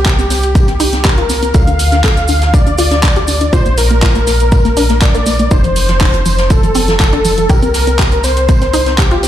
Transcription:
Already playing: analog synth bass C2, analog synth lead G4
0.05 synth arpeggio sound G4, kick, snare, clap, closed hi-hat, tambourine, cabasa
0.19 synth arpeggio sound C4, closed hi-hat, cabasa
0.30 synth arpeggio sound C4, snare, open hi-hat, tambourine, cabasa
0.42 closed hi-hat, cabasa
0.55 synth arpeggio sound C4, kick, closed hi-hat, tambourine, cabasa
0.68 synth arpeggio sound C4, snare, closed hi-hat, cabasa
0.80 synth arpeggio sound D#4, open hi-hat, tambourine, cabasa
0.93 synth arpeggio sound C4, snare, closed hi-hat, cabasa
1.05 synth arpeggio sound C4, analog synth lead A#4, kick, snare, clap, closed hi-hat, tambourine, cabasa
1.18 synth arpeggio sound F4, closed hi-hat
1.29 synth arpeggio sound C4, snare, open hi-hat, tambourine, cabasa
1.43 synth arpeggio sound C4, closed hi-hat, cabasa
1.54 analog synth bass D2, synth arpeggio sound A4, analog synth lead F5, kick, closed hi-hat, tambourine, cabasa
1.67 synth arpeggio sound D4, closed hi-hat, cabasa
1.79 open hi-hat, tambourine, cabasa
1.92 synth arpeggio sound D4, snare, closed hi-hat, cabasa
2.04 synth arpeggio sound A4, kick, snare, clap, closed hi-hat, open hi-hat, cabasa
2.17 synth arpeggio sound D4, closed hi-hat, cabasa
2.28 synth arpeggio sound D4, open hi-hat, tambourine, cabasa
2.42 snare, closed hi-hat, cabasa
2.54 synth arpeggio sound D4, analog synth lead D5, kick, closed hi-hat, tambourine, cabasa
2.67 synth arpeggio sound D4, closed hi-hat, cabasa
2.78 synth arpeggio sound F4, open hi-hat, tambourine, cabasa
2.91 synth arpeggio sound D4, snare, closed hi-hat, cabasa
3.03 synth arpeggio sound D4, kick, snare, clap, closed hi-hat, tambourine, cabasa
3.16 synth arpeggio sound G4, closed hi-hat
3.27 synth arpeggio sound D4, open hi-hat, tambourine, cabasa
3.41 synth arpeggio sound D4, closed hi-hat, cabasa
3.53 analog synth bass A#1, synth arpeggio sound F4, analog synth lead C5, kick, closed hi-hat, tambourine, cabasa
3.66 synth arpeggio sound A#3, closed hi-hat, cabasa
3.77 analog synth lead A#4, snare, open hi-hat, tambourine, cabasa
3.91 synth arpeggio sound A#3, closed hi-hat, cabasa
4.02 synth arpeggio sound F4, kick, snare, clap, closed hi-hat, tambourine, cabasa
4.15 synth arpeggio sound A#3, closed hi-hat, cabasa
4.27 synth arpeggio sound A#3, snare, open hi-hat, tambourine, cabasa
4.40 closed hi-hat, cabasa
4.52 synth arpeggio sound A#3, kick, closed hi-hat, tambourine, cabasa
4.65 synth arpeggio sound A#3, snare, closed hi-hat, cabasa
4.77 synth arpeggio sound D4, open hi-hat, tambourine, cabasa
4.89 synth arpeggio sound A#3, snare, closed hi-hat, cabasa
5.01 synth arpeggio sound A#3, analog synth lead D5, kick, snare, clap, closed hi-hat, tambourine, cabasa
5.15 synth arpeggio sound A#3, closed hi-hat, cabasa
5.26 synth arpeggio sound A#3, snare, open hi-hat, tambourine, cabasa
5.39 synth arpeggio sound A#3, closed hi-hat, cabasa
5.51 analog synth bass F1, synth arpeggio sound D#4, analog synth lead C5, kick, closed hi-hat, tambourine, cabasa
5.64 synth arpeggio sound F3, closed hi-hat, cabasa
5.76 open hi-hat, tambourine, cabasa
5.88 synth arpeggio sound F3, snare, closed hi-hat, cabasa
6.01 synth arpeggio sound D#4, kick, snare, clap, closed hi-hat, open hi-hat, cabasa
6.13 synth arpeggio sound F3, closed hi-hat, cabasa
6.26 synth arpeggio sound F3, open hi-hat, tambourine, cabasa
6.39 snare, closed hi-hat, cabasa
6.50 synth arpeggio sound F3, analog synth lead A4, kick, closed hi-hat, tambourine, cabasa
6.63 synth arpeggio sound F3, closed hi-hat, cabasa
6.74 synth arpeggio sound C4, open hi-hat, tambourine, cabasa
6.88 synth arpeggio sound F3, snare, closed hi-hat, cabasa
7.00 synth arpeggio sound F3, analog synth lead A4, kick, snare, clap, closed hi-hat, tambourine, cabasa
7.13 synth arpeggio sound D4, closed hi-hat
7.25 synth arpeggio sound F3, open hi-hat, tambourine, cabasa
7.38 synth arpeggio sound F3, closed hi-hat, cabasa
7.49 analog synth bass C2, synth arpeggio sound G4, analog synth lead A#4, kick, closed hi-hat, tambourine, cabasa
7.62 synth arpeggio sound C4, closed hi-hat, cabasa
7.74 snare, open hi-hat, tambourine, cabasa
7.87 synth arpeggio sound C4, closed hi-hat, cabasa
7.99 synth arpeggio sound G4, kick, snare, clap, closed hi-hat, tambourine, cabasa
8.11 synth arpeggio sound C4, closed hi-hat, cabasa
8.24 synth arpeggio sound C4, analog synth lead C5, snare, open hi-hat, tambourine, cabasa
8.37 closed hi-hat, cabasa
8.49 synth arpeggio sound C4, kick, closed hi-hat, tambourine, cabasa
8.62 synth arpeggio sound C4, snare, closed hi-hat, cabasa
8.73 synth arpeggio sound D#4, open hi-hat, tambourine, cabasa
8.86 synth arpeggio sound C4, snare, closed hi-hat, cabasa
8.98 synth arpeggio sound C4, analog synth lead G4, kick, snare, clap, closed hi-hat, tambourine, cabasa
9.11 synth arpeggio sound F4, closed hi-hat
9.23 synth arpeggio sound C4, snare, open hi-hat, tambourine, cabasa

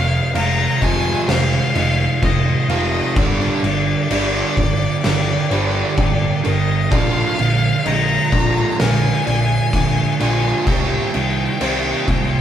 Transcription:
Already playing: picked electric bass F1, distorted electric guitar F2 C3, clean electric guitar F2 C3, string section D#3 G#3 F4 C5, felt piano D#5, violin F5
0.35 picked electric bass F1, distorted electric guitar F2 C3, clean electric guitar G#3, felt piano F5, violin A#5, crash
0.81 picked electric bass F1, distorted electric guitar F2 C3 F3, clean electric guitar C4, felt piano D#5, violin G#5, kick, crash
1.28 picked electric bass F1, distorted electric guitar F2 C3, clean electric guitar G#3, felt piano C5, violin F5, snare, crash
1.75 picked electric bass F1, distorted electric guitar F2 C3, clean electric guitar D#3, felt piano D#5, crash
2.22 picked electric bass F1, distorted electric guitar F2 C3, clean electric guitar C4, violin D#5, kick, crash
2.68 picked electric bass F1, distorted electric guitar F2 C3 F3, clean electric guitar D#3, violin D#5, felt piano F5, crash
3.16 picked electric bass G1, distorted electric guitar G2 D3 G3, clean electric guitar G2, string section D3 G3 A#4, violin D5, kick, crash
3.40 snare
3.63 picked electric bass G1, distorted electric guitar G2 D3, clean electric guitar D3, crash
4.10 picked electric bass G1, distorted electric guitar G2 D3 G3, clean electric guitar A#3, felt piano D5, crash
4.57 picked electric bass G1, distorted electric guitar G2 D3, kick, crash
5.03 picked electric bass G1, distorted electric guitar G2 D3, clean electric guitar A#3, string section G4, snare, crash
5.50 picked electric bass G1, distorted electric guitar G2 D3 G3, clean electric guitar F3, felt piano C5, crash
5.97 picked electric bass G1, distorted electric guitar G2 D3, felt piano D5, kick, crash
6.44 picked electric bass G1, distorted electric guitar G2 D3, clean electric guitar F3, felt piano A#4, violin D#5, crash
6.90 picked electric bass A#1, distorted electric guitar A#2 D3 F3, clean electric guitar A#2, string section G#3 F4, felt piano D5, violin F5, kick, crash
7.38 picked electric bass A#1, distorted electric guitar A#2 D3, clean electric guitar F3, crash
7.85 picked electric bass A#1, distorted electric guitar A#2 D3, clean electric guitar G#3, felt piano D#5, violin A#5, crash
8.32 picked electric bass A#1, distorted electric guitar A#2 D3 F3, clean electric guitar D4, felt piano D5, kick, crash
8.79 picked electric bass A#1, distorted electric guitar A#2 D3, clean electric guitar G#3, string section F4, felt piano A#4, violin G#5, snare, crash
9.26 picked electric bass A#1, distorted electric guitar A#2 D3, clean electric guitar F3, felt piano D5, crash
9.73 picked electric bass A#1, distorted electric guitar A#2 D3, clean electric guitar D4, kick, crash
10.20 picked electric bass A#1, distorted electric guitar A#2 D3 F3, clean electric guitar F3, felt piano D5, violin G#5, crash
10.67 picked electric bass C2, distorted electric guitar C3 G3 C4, clean electric guitar C3, string section D#3 A#3 C5, violin G5, kick, crash
11.14 picked electric bass C2, distorted electric guitar C3 G3, clean electric guitar D#3, crash
11.61 picked electric bass C2, distorted electric guitar C3 G3 C4, clean electric guitar A#3, felt piano C5, crash
12.08 picked electric bass C2, distorted electric guitar C3 G3, clean electric guitar C4, kick, crash

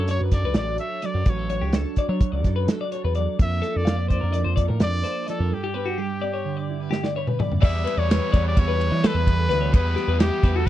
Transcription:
Already playing: picked electric bass F#2, clean electric guitar D4 F#4 A4, trumpet C#5
0.08 clean electric guitar F#3 C#5, trumpet C#5, snare, closed hi-hat
0.21 picked electric bass F#2, clean electric guitar B4
0.31 picked electric bass F#2, clean electric guitar A4 C#5, trumpet D5, kick, snare, closed hi-hat
0.43 picked electric bass C#2, clean electric guitar B4
0.54 picked electric bass A1, clean electric guitar F#4 D5, snare, closed hi-hat
0.58 trumpet D5
0.78 clean electric guitar A4 C#5, trumpet E5, closed hi-hat
1.02 clean electric guitar F#3 D5, trumpet D5, snare, closed hi-hat
1.14 picked electric bass F#2, clean electric guitar C#5
1.26 picked electric bass A1, clean electric guitar F#3 B4, kick, closed hi-hat
1.30 trumpet C#5
1.38 clean electric guitar A4
1.50 clean electric guitar F#4 C#5, closed hi-hat
1.61 picked electric bass C#2, clean electric guitar G4
1.73 clean electric guitar D4 A4, snare, closed hi-hat
1.96 clean electric guitar D5, kick, closed hi-hat
2.00 clean electric guitar F#4
2.09 picked electric bass F#3, clean electric guitar C#5
2.21 clean electric guitar F#3, kick, closed hi-hat
2.32 picked electric bass C#2, clean electric guitar D5
2.44 picked electric bass F#2, clean electric guitar A4, kick, snare, closed hi-hat
2.56 clean electric guitar B4
2.68 clean electric guitar F#4 A4, snare, closed hi-hat
2.81 clean electric guitar D5
2.92 clean electric guitar A4 C#5, closed hi-hat
3.04 picked electric bass E2, clean electric guitar B4
3.15 clean electric guitar F#3 D5, closed hi-hat
3.39 picked electric bass F2, clean electric guitar F3 A#3 D4 A4 A#4, trumpet E5, kick, closed hi-hat
3.62 clean electric guitar D4 A4, snare, closed hi-hat
3.76 picked electric bass F2, trumpet D5
3.85 clean electric guitar A#3 F5, snare, closed hi-hat
3.96 clean electric guitar D5
4.08 clean electric guitar C5, trumpet D5, kick, closed hi-hat
4.13 clean electric guitar D4
4.21 picked electric bass F2, clean electric guitar A#4
4.33 clean electric guitar F3 D5, closed hi-hat
4.44 picked electric bass F2, clean electric guitar C5
4.56 picked electric bass F2, clean electric guitar A4 D5, kick, closed hi-hat
4.68 picked electric bass A2, clean electric guitar A#4
4.80 picked electric bass F2, clean electric guitar D4 D5, trumpet D5, snare, closed hi-hat
5.04 clean electric guitar A4 C5, snare, closed hi-hat
5.27 clean electric guitar F3 D5, trumpet A4, snare, closed hi-hat
5.40 picked electric bass F2, clean electric guitar A#4
5.51 clean electric guitar G2 A4, trumpet G4
5.64 clean electric guitar G4
5.74 clean electric guitar B3 B4
5.86 clean electric guitar F#4
5.98 clean electric guitar G3 G4
6.22 clean electric guitar B3 D5
6.34 clean electric guitar C#5
6.45 clean electric guitar D3
6.57 clean electric guitar D5
6.69 clean electric guitar E4
6.80 clean electric guitar B4
6.91 clean electric guitar B3 G4, snare
7.04 clean electric guitar D5, snare
7.16 clean electric guitar B4 C#5
7.27 clean electric guitar B4, mid tom
7.39 clean electric guitar G2 D5, mid tom
7.52 floor tom
7.62 picked electric bass E2, overdriven electric guitar E3 G3 B3 E4, clean electric guitar D5, trumpet E5, kick, crash
7.84 clean electric guitar B4, snare, ride
7.97 picked electric bass E2, trumpet C#5, clean electric guitar D5
8.09 clean electric guitar B4, snare, ride
8.32 picked electric bass E2, clean electric guitar D5, kick, snare, ride
8.44 clean electric guitar C#5, trumpet D5
8.56 picked electric bass E2, trumpet C#5, clean electric guitar E5, kick, ride
8.68 clean electric guitar B4
8.81 ride
8.91 picked electric bass E3, clean electric guitar D5
9.04 clean electric guitar A4, trumpet B4, snare, ride
9.14 picked electric bass E2, clean electric guitar B4
9.27 kick, ride
9.38 clean electric guitar A4
9.49 picked electric bass D2, clean electric guitar B4, snare, ride
9.61 clean electric guitar C#5
9.72 picked electric bass E2, overdriven electric guitar E3 G3 B3 E4, clean electric guitar B4, trumpet B4, kick, ride
9.96 clean electric guitar G4, snare, ride
10.08 picked electric bass E2, clean electric guitar B4
10.19 trumpet G4, clean electric guitar G4, snare, ride
10.43 picked electric bass E2, clean electric guitar B4, kick, snare, ride
10.56 clean electric guitar F#4, trumpet A4
10.66 trumpet B4

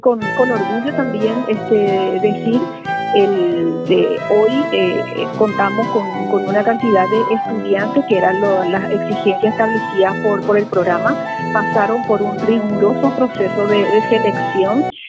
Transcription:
0.21 tuba A1, accordion A4, bansuri A5, kick
0.54 accordion A3 C4 E4 G4, bansuri G5, snare
0.71 bansuri E5, snare
0.80 accordion D#4
0.86 tuba E2, accordion C4, bansuri C5, kick
1.19 accordion A3 C4 D#4 E4, bansuri D#5, snare
1.39 bansuri E5
1.53 tuba A1, accordion F#4, bansuri F#5, kick
1.86 accordion A3 C4 E4, snare
2.19 tuba E2, kick
2.52 accordion A3 C4 E4, snare
2.85 tuba A1, accordion G4, bansuri G5, kick
3.17 accordion A3 C4 F#4 G4, bansuri F#5, snare
3.33 accordion D#4, bansuri D#5
3.50 tuba E2, accordion B3, bansuri B4, kick
3.84 accordion A3 C4 D#4, bansuri C5, snare
4.00 accordion D#4, bansuri D#5
4.17 tuba A1, accordion E4, bansuri E5, kick
4.50 accordion A3 C4 E4, snare
4.83 tuba B1, kick
5.16 tuba D#2, accordion A3 C4 F#4, snare
5.31 tuba C2, snare
5.41 accordion D#5
5.47 tuba C2, accordion C5, bansuri C6, kick
5.81 accordion G3 C4 E4 B4, bansuri B5, snare
5.98 bansuri A5
6.14 tuba G2, accordion F#4, bansuri F#5, kick
6.47 accordion G3 C4 G4, bansuri G5, snare
6.80 tuba C2, accordion C5, bansuri C6, kick
7.13 accordion G3 C4 F#4, bansuri B5, snare
7.29 accordion G4, bansuri G5
7.34 accordion G4 A4
7.45 tuba G2, accordion E4, bansuri E5, kick
7.78 accordion G3 C4 E4, bansuri F#5, snare
8.11 tuba A1, accordion A4, bansuri A5, kick
8.44 accordion A3 C4 E4, bansuri G5, snare
8.60 accordion E4
8.64 bansuri E5
8.76 tuba E2, kick
9.09 accordion A3 C4 E4 F#4, bansuri F#5, snare
9.26 bansuri G5
9.42 tuba A1, accordion A4, bansuri A5, kick
9.49 accordion B4
9.55 accordion A4
9.75 accordion A3 C4 E4, snare
10.08 tuba E2, kick, snare
10.40 accordion A3 C4 D#4, snare
10.58 snare
10.73 tuba A1, accordion E4, bansuri E5, kick, crash
10.82 accordion D#4
10.89 accordion E4, snare
11.06 accordion A3 C4 E4, snare
11.24 accordion A4, bansuri A5
11.39 tuba E2, kick
11.71 accordion A3 C4 E4, bansuri G5, snare
12.04 tuba A1, accordion F#4, bansuri F#5, kick
12.20 snare
12.37 accordion A3 C4 E4 F#4, bansuri E5, snare
12.55 bansuri D#5
12.70 tuba E2, accordion E4, bansuri E5, kick
13.02 accordion A3 C4 E4, snare
13.28 accordion F#4
13.35 tuba E1, accordion E4, bansuri E5, kick
13.67 accordion G3 B3 E4, snare
13.83 accordion A4, bansuri A5, snare
14.00 tuba B1, kick
14.33 accordion G3 B3 E4, bansuri G5, snare
14.66 tuba B1, accordion F#4, bansuri F#5, kick

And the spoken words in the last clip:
con, orgullo también este decir el, eh, hoy eh, contamos con, con, una cantidad de estudiantes que eran lo, las exigencias establecidas por, por el programa, pasaron por un riguroso proceso de, de selección.